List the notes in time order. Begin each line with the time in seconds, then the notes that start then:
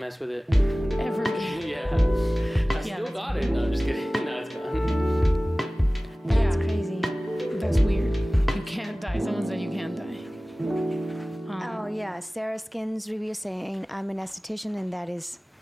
0.48 E3 A3, kick
0.52 E1 D4, closed hi-hat
0.59 G4
0.90 A4, closed hi-hat
1.25 cross-stick, closed hi-hat
1.61 B4, closed hi-hat
1.84 F#1
1.91 E3 A3
1.97 A1 D4, kick, closed hi-hat
2.02 F#4
2.09 G4
2.36 closed hi-hat
2.56 G1, kick
2.70 cross-stick, closed hi-hat
3.06 closed hi-hat
3.29 G#1
3.37 G3 A#3
3.42 A1 C4, closed hi-hat
3.48 C#4 E4
3.80 A4, closed hi-hat
4.14 cross-stick, closed hi-hat
4.50 A4, closed hi-hat
4.73 A#1
4.83 E3 A3
4.87 D2 D4, closed hi-hat
4.94 E4
5.00 F#4
5.22 kick, closed hi-hat
5.46 E2
5.59 cross-stick, closed hi-hat
5.79 kick
5.95 closed hi-hat
6.25 E3 A3
6.30 E2 D4, kick, closed hi-hat
6.36 G4
6.69 closed hi-hat
7.03 D4 F#4, cross-stick, closed hi-hat
7.27 F#4 A4
7.40 G4 B4, closed hi-hat
7.62 E2 B4 D5
7.70 E3 A3
7.75 A1 D4, kick, closed hi-hat
7.81 G4
8.14 closed hi-hat
8.34 G1, kick
8.48 cross-stick, closed hi-hat
8.84 closed hi-hat
9.07 G#1
9.14 A2 G3
9.20 A#3 C#4
9.25 E4
10.59 E3 A3
10.66 D4 F#4